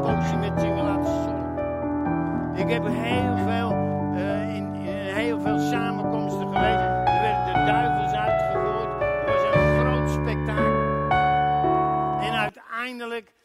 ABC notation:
X:1
M:3/4
L:1/16
Q:1/4=60
K:Bm
V:1 name="Grand piano"
g2 d2 e2 d2 g2 d2 | f2 d2 e2 d2 f2 d2 | f2 ^g2 f3 e3 d c | d4 c2 f4 z2 |]
V:2 name="Grand piano" clef=bass
E,, B,, E, D2 z2 D E, B,, E, B,, | G,, G, D, D2 z2 D D, G, D, G, | B,,,4 D,4 [F^G]4 | D,,4 A,4 [EF]4 |]